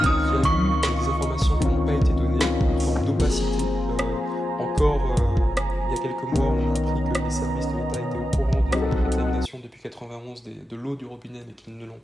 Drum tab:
CC |----------------|x---------------|----------------|
HH |x-x-x-x-x---x-o-|x-x-x---x-x-x-x-|x-x-x---x-x-x-x-|
SD |----o-------o---|----r-------r---|----r-------r---|
BD |o-o----oo-o--o--|o-------o-oo----|o---------oo-o--|